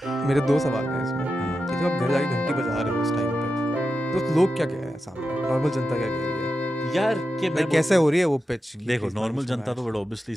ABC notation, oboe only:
X:1
M:3/4
L:1/16
Q:1/4=136
K:Cmix
V:1 name="Oboe"
e3 d c4 B3 A | A3 B c3 d c4 | f3 e d4 d4 | c8 z4 |
c12- | c12 |]